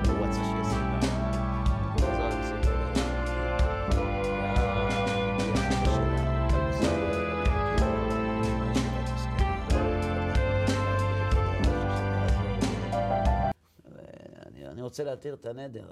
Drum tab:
HH |x-x-x-x-x-x-|x-x-x-x-x-x-|x-x-x-------|x-x-x-x-x-x-|
SD |----o-o-----|------o-----|----o-oo-ooo|------o-----|
BD |o---------o-|o---o-----o-|o---o-------|o---o-----o-|

HH |x-x-x-x-x-x-|x-x-x-x-x-x-|x-x-x-x-x-x-|
SD |----o-o-----|------o-----|------o-----|
BD |o---------o-|o---o-----o-|o---o-----o-|